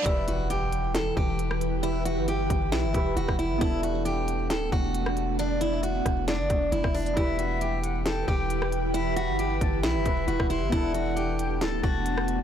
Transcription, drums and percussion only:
0.06 kick, closed hi-hat
0.28 closed hi-hat
0.50 closed hi-hat
0.73 closed hi-hat
0.95 snare, closed hi-hat
1.17 kick
1.39 closed hi-hat
1.51 cross-stick
1.61 closed hi-hat
1.83 closed hi-hat
2.06 closed hi-hat
2.28 closed hi-hat
2.50 kick, closed hi-hat
2.72 snare, closed hi-hat
2.94 kick, closed hi-hat
3.17 closed hi-hat
3.29 kick, cross-stick
3.39 closed hi-hat
3.61 kick, closed hi-hat
3.83 closed hi-hat
4.06 closed hi-hat
4.28 closed hi-hat
4.50 snare, closed hi-hat
4.72 kick
4.95 closed hi-hat
5.06 cross-stick
5.17 closed hi-hat
5.39 closed hi-hat
5.61 closed hi-hat
5.83 closed hi-hat
6.06 kick, cross-stick, closed hi-hat
6.28 snare, closed hi-hat
6.50 kick, closed hi-hat
6.72 closed hi-hat
6.84 kick, cross-stick
6.95 closed hi-hat, open hi-hat
7.06 closed hi-hat
7.17 kick, closed hi-hat
7.39 closed hi-hat
7.61 closed hi-hat
7.84 closed hi-hat
8.06 snare, closed hi-hat
8.28 kick
8.50 closed hi-hat
8.62 cross-stick
8.72 closed hi-hat
8.95 closed hi-hat
9.17 closed hi-hat
9.39 closed hi-hat
9.61 kick, closed hi-hat
9.83 snare, closed hi-hat
10.06 kick, closed hi-hat
10.28 closed hi-hat
10.40 kick, cross-stick
10.50 closed hi-hat
10.72 kick, closed hi-hat
10.94 closed hi-hat
11.17 closed hi-hat
11.39 closed hi-hat
11.61 snare, closed hi-hat
11.83 kick
12.06 closed hi-hat
12.18 cross-stick
12.28 closed hi-hat

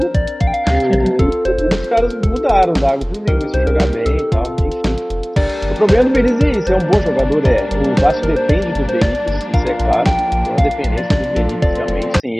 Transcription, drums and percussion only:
0.02 closed hi-hat
0.15 kick, closed hi-hat
0.28 closed hi-hat
0.41 kick, closed hi-hat
0.54 closed hi-hat
0.67 snare, closed hi-hat
0.80 closed hi-hat
0.93 closed hi-hat
1.06 closed hi-hat
1.19 kick, closed hi-hat
1.32 closed hi-hat
1.45 closed hi-hat
1.58 closed hi-hat
1.71 snare, closed hi-hat
1.84 closed hi-hat
1.97 closed hi-hat
2.10 closed hi-hat
2.23 kick, closed hi-hat
2.36 closed hi-hat
2.49 closed hi-hat
2.63 closed hi-hat
2.75 snare, closed hi-hat
2.89 closed hi-hat
3.02 closed hi-hat
3.15 closed hi-hat
3.28 kick, closed hi-hat
3.41 closed hi-hat
3.54 closed hi-hat
3.67 closed hi-hat
3.80 snare, closed hi-hat
3.93 closed hi-hat
4.06 closed hi-hat
4.19 closed hi-hat
4.32 kick, closed hi-hat
4.45 closed hi-hat
4.58 kick, closed hi-hat
4.71 closed hi-hat
4.84 snare, closed hi-hat
4.98 closed hi-hat
5.10 closed hi-hat
5.23 closed hi-hat
5.36 kick, closed hi-hat, crash
5.50 closed hi-hat
5.62 closed hi-hat
5.76 closed hi-hat
5.88 kick, snare, closed hi-hat
6.02 closed hi-hat
6.15 closed hi-hat
6.28 closed hi-hat
6.41 kick, closed hi-hat
6.54 closed hi-hat
6.67 closed hi-hat
6.80 closed hi-hat
6.93 kick, snare, closed hi-hat
7.06 closed hi-hat
7.19 closed hi-hat
7.32 closed hi-hat
7.45 kick, closed hi-hat
7.58 closed hi-hat
7.71 closed hi-hat
7.84 closed hi-hat
7.97 kick, snare, closed hi-hat
8.10 closed hi-hat
8.23 closed hi-hat
8.36 closed hi-hat
8.49 kick, closed hi-hat
8.62 closed hi-hat
8.75 closed hi-hat
8.89 closed hi-hat
9.01 kick, snare, closed hi-hat
9.15 closed hi-hat
9.28 closed hi-hat
9.41 closed hi-hat
9.54 kick, closed hi-hat
9.67 closed hi-hat
9.80 closed hi-hat
9.93 closed hi-hat
10.06 kick, snare, closed hi-hat
10.19 closed hi-hat
10.32 closed hi-hat
10.45 closed hi-hat
10.58 kick, closed hi-hat
10.71 closed hi-hat
10.84 closed hi-hat
10.98 closed hi-hat
11.10 kick, snare, closed hi-hat
11.24 closed hi-hat
11.36 closed hi-hat
11.49 closed hi-hat
11.62 kick, closed hi-hat
11.76 closed hi-hat
11.88 closed hi-hat
12.02 closed hi-hat
12.15 kick, snare, clap, closed hi-hat

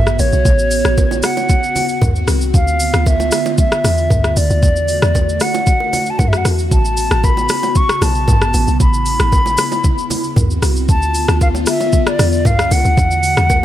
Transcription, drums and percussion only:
0.07 cross-stick, shaker
0.19 open hi-hat, high bongo, shaker
0.33 shaker
0.45 kick, low conga, shaker
0.59 shaker
0.71 open hi-hat, shaker
0.85 cross-stick, shaker
0.98 kick, high bongo, shaker
1.11 low bongo, shaker
1.23 cross-stick, open hi-hat, low bongo, shaker
1.37 low bongo, shaker
1.49 kick, low conga, shaker
1.63 shaker
1.76 open hi-hat, low bongo, low conga, shaker
1.89 shaker
2.01 kick, mid tom, high bongo, shaker
2.16 shaker
2.28 cross-stick, open hi-hat, high bongo, shaker
2.41 shaker
2.54 kick, low conga, shaker
2.68 shaker
2.80 open hi-hat, shaker
2.94 cross-stick, shaker
3.06 kick, high bongo, shaker
3.20 low bongo, shaker
3.31 cross-stick, open hi-hat, low bongo, shaker
3.46 low bongo, shaker
3.58 kick, low conga, shaker
3.72 cross-stick, shaker
3.84 cross-stick, open hi-hat, low bongo, low conga, shaker
3.97 shaker
4.10 kick, mid tom, high bongo, shaker
4.24 cross-stick, shaker
4.37 open hi-hat, high bongo, shaker
4.50 shaker
4.63 kick, low conga, shaker
4.76 shaker
4.88 open hi-hat, shaker
5.02 cross-stick, shaker
5.15 kick, high bongo, shaker
5.29 shaker
5.40 cross-stick, open hi-hat, low bongo, shaker
5.54 low bongo, shaker
5.67 kick, low conga, shaker
5.80 high bongo
5.93 open hi-hat, low bongo, low conga, shaker
6.06 shaker
6.19 kick, mid tom, high bongo, shaker
6.33 cross-stick, shaker
6.45 cross-stick, open hi-hat, high bongo, shaker
6.59 shaker
6.71 kick, low conga, shaker
6.85 shaker
6.97 open hi-hat, shaker
7.11 cross-stick, shaker
7.24 kick, high bongo, shaker
7.37 low bongo, shaker
7.49 cross-stick, open hi-hat, low bongo, shaker
7.63 low bongo, shaker
7.75 kick, low conga, shaker
7.89 cross-stick, shaker
8.02 cross-stick, open hi-hat, low bongo, low conga, shaker
8.15 shaker
8.28 kick, mid tom, high bongo, shaker
8.42 cross-stick, shaker
8.54 open hi-hat, high bongo, shaker
8.67 shaker
8.80 kick, low conga, shaker
8.94 shaker
9.06 open hi-hat, shaker
9.20 cross-stick, shaker
9.32 kick, high bongo, shaker
9.46 low bongo, shaker
9.58 cross-stick, open hi-hat, low bongo, shaker
9.72 low bongo, shaker
9.84 kick, low conga, shaker
9.98 shaker
10.10 open hi-hat, low bongo, low conga, shaker
10.24 shaker
10.36 kick, mid tom, high bongo, shaker
10.51 shaker
10.62 cross-stick, open hi-hat, high bongo, shaker
10.76 shaker
10.89 kick, low conga, shaker
11.02 shaker
11.14 open hi-hat, shaker
11.28 cross-stick, shaker
11.41 kick, high bongo, shaker
11.55 low bongo, shaker
11.66 cross-stick, open hi-hat, low bongo, shaker
11.80 low bongo, shaker
11.93 kick, low conga, shaker
12.07 cross-stick, shaker
12.19 cross-stick, open hi-hat, low bongo, low conga, shaker
12.32 shaker
12.45 kick, mid tom, high bongo, shaker
12.59 cross-stick, shaker
12.71 open hi-hat, high bongo, shaker
12.85 shaker
12.98 kick, low conga, shaker
13.11 shaker
13.23 open hi-hat, shaker
13.37 cross-stick, shaker
13.50 kick, high bongo, shaker

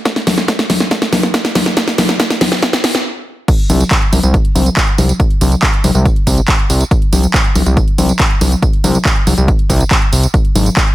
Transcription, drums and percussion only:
0.05 kick, snare, closed hi-hat
0.16 snare, closed hi-hat
0.27 snare, open hi-hat, high conga
0.38 snare, closed hi-hat
0.48 kick, snare, closed hi-hat
0.59 snare, closed hi-hat
0.70 snare, open hi-hat, high conga
0.80 snare, closed hi-hat
0.91 kick, snare, closed hi-hat
1.02 snare, closed hi-hat
1.13 snare, open hi-hat, high conga
1.23 snare
1.34 kick, snare, closed hi-hat
1.45 snare, closed hi-hat
1.55 snare, open hi-hat, high conga
1.66 snare, closed hi-hat
1.77 kick, snare, closed hi-hat
1.88 snare, closed hi-hat
1.98 snare, open hi-hat, high conga
2.09 snare, closed hi-hat
2.20 kick, snare, closed hi-hat
2.30 snare, closed hi-hat
2.41 snare, open hi-hat, high conga
2.52 snare, open hi-hat
2.62 kick, snare, closed hi-hat
2.73 snare, closed hi-hat
2.84 kick, snare, open hi-hat
2.95 snare, closed hi-hat
3.48 kick, closed hi-hat, crash, tambourine
3.59 closed hi-hat
3.70 open hi-hat, tambourine, high conga
3.80 closed hi-hat, tambourine
3.91 kick, clap, closed hi-hat, tambourine
4.02 closed hi-hat
4.13 open hi-hat, tambourine, high conga
4.23 closed hi-hat, tambourine
4.34 kick, closed hi-hat, tambourine
4.45 closed hi-hat
4.56 open hi-hat, tambourine, high conga
4.66 closed hi-hat, tambourine
4.77 kick, clap, closed hi-hat, tambourine
4.88 closed hi-hat
4.98 open hi-hat, tambourine, high conga
5.09 closed hi-hat, tambourine
5.20 kick, closed hi-hat, tambourine
5.30 closed hi-hat
5.41 open hi-hat, tambourine, high conga
5.52 closed hi-hat, tambourine
5.63 kick, clap, closed hi-hat, tambourine
5.73 closed hi-hat
5.84 open hi-hat, tambourine, high conga
5.95 closed hi-hat, tambourine
6.05 kick, closed hi-hat, tambourine
6.16 closed hi-hat
6.27 kick, open hi-hat, tambourine
6.38 closed hi-hat, tambourine
6.48 kick, clap, closed hi-hat, tambourine
6.59 closed hi-hat
6.70 open hi-hat, tambourine
6.81 closed hi-hat, tambourine
6.91 kick, closed hi-hat, tambourine
7.02 closed hi-hat
7.13 open hi-hat, tambourine, high conga
7.23 closed hi-hat, tambourine
7.34 kick, clap, closed hi-hat, tambourine
7.45 closed hi-hat
7.55 open hi-hat, tambourine, high conga
7.66 closed hi-hat, tambourine
7.77 kick, closed hi-hat, tambourine
7.88 closed hi-hat
7.98 open hi-hat, tambourine, high conga
8.09 closed hi-hat, tambourine
8.20 kick, clap, closed hi-hat, tambourine
8.30 closed hi-hat
8.41 open hi-hat, tambourine, high conga
8.52 closed hi-hat, tambourine
8.62 kick, closed hi-hat, tambourine
8.73 closed hi-hat
8.84 open hi-hat, tambourine, high conga
8.95 closed hi-hat, tambourine
9.05 kick, clap, closed hi-hat, tambourine
9.16 closed hi-hat
9.27 open hi-hat, tambourine, high conga
9.38 closed hi-hat, tambourine
9.48 kick, closed hi-hat, tambourine
9.59 closed hi-hat
9.70 kick, open hi-hat, tambourine
9.80 closed hi-hat, tambourine
9.91 kick, clap, closed hi-hat, tambourine
10.02 closed hi-hat
10.13 open hi-hat, tambourine
10.23 closed hi-hat, tambourine
10.34 kick, closed hi-hat, tambourine
10.45 closed hi-hat
10.55 open hi-hat, tambourine, high conga
10.66 tambourine
10.77 kick, clap, closed hi-hat, tambourine
10.88 closed hi-hat

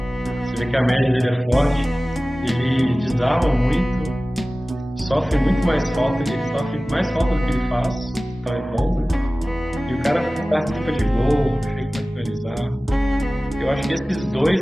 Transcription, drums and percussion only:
0.26 closed hi-hat
0.57 snare, closed hi-hat
0.89 closed hi-hat, high tom
1.04 mid tom
1.20 closed hi-hat, mid tom
1.52 kick, closed hi-hat, crash
1.84 closed hi-hat
2.16 closed hi-hat
2.47 snare, closed hi-hat
2.79 closed hi-hat
3.10 closed hi-hat
3.42 kick, closed hi-hat
3.73 closed hi-hat
4.05 closed hi-hat
4.36 snare, closed hi-hat
4.68 closed hi-hat
4.99 closed hi-hat
5.31 kick, closed hi-hat
5.62 closed hi-hat
5.95 closed hi-hat
6.26 snare, closed hi-hat
6.58 closed hi-hat
6.89 closed hi-hat
7.20 kick, closed hi-hat
7.52 closed hi-hat
7.84 closed hi-hat
8.15 snare, closed hi-hat
8.47 closed hi-hat
8.78 kick, closed hi-hat
9.10 kick, closed hi-hat
9.41 closed hi-hat
9.73 closed hi-hat
10.04 snare, closed hi-hat
10.36 closed hi-hat
10.67 closed hi-hat
10.99 kick, closed hi-hat
11.31 closed hi-hat
11.63 closed hi-hat
11.93 snare, closed hi-hat
12.25 closed hi-hat
12.57 closed hi-hat
12.88 kick, closed hi-hat
13.20 closed hi-hat
13.52 closed hi-hat
13.83 snare, closed hi-hat
14.14 closed hi-hat
14.45 closed hi-hat

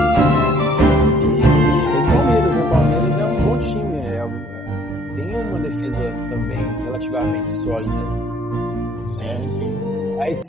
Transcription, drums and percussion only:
0.17 concert bass drum, snare
0.58 snare
0.80 concert bass drum, snare
1.43 concert bass drum, snare, crash
2.08 concert bass drum, snare
2.29 snare
2.51 snare
2.72 concert bass drum, snare
3.39 concert bass drum, snare

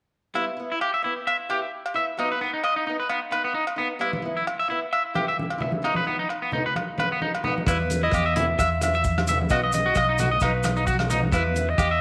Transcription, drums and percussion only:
0.35 low agogo
0.81 low agogo
1.27 low agogo
1.50 low agogo
1.86 low agogo
2.19 low agogo
2.64 low agogo
3.09 low agogo
3.32 low agogo
3.67 low agogo
4.01 low agogo
4.13 high conga
4.47 low agogo
4.93 low agogo
5.15 high conga, low agogo
5.39 high conga
5.50 low agogo
5.60 low conga
5.72 high conga
5.85 low agogo
5.95 high conga
6.30 low agogo
6.52 low conga
6.76 high conga, low agogo
6.98 high conga, low agogo
7.22 high conga
7.35 low agogo
7.44 low conga
7.58 high conga
7.67 kick, cross-stick, low agogo, maracas
7.90 closed hi-hat, high conga, maracas
8.12 kick, cross-stick, low agogo, maracas
8.36 closed hi-hat, high conga, low conga
8.59 kick, cross-stick, low agogo, maracas
8.81 cross-stick, closed hi-hat, high conga, low agogo, maracas
8.94 maracas
9.04 kick, maracas
9.18 cross-stick, high conga, low agogo
9.27 closed hi-hat, low conga, maracas
9.41 high conga
9.49 kick, cross-stick, low agogo, maracas
9.72 closed hi-hat, high conga, maracas
9.95 kick, cross-stick, low agogo, maracas
10.18 closed hi-hat, high conga, low conga, maracas
10.40 kick, cross-stick, low agogo, maracas
10.63 cross-stick, closed hi-hat, high conga, low agogo, maracas
10.76 maracas
10.87 kick, maracas
10.99 cross-stick, high conga, low agogo
11.10 closed hi-hat, low conga, maracas
11.24 high conga
11.32 kick, cross-stick, low agogo, maracas
11.56 closed hi-hat, high conga, maracas
11.78 kick, cross-stick, low agogo, maracas

